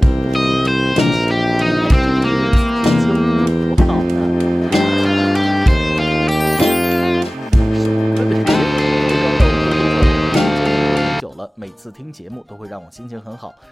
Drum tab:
RD |xxxxxxxxxxxx|xxxxxxxxxxxx|xxxxxxxxxxxx|
SD |---o----oo--|---o-----o-o|---o-----o--|
BD |o-----o-o---|o-----o-----|o-----o-o---|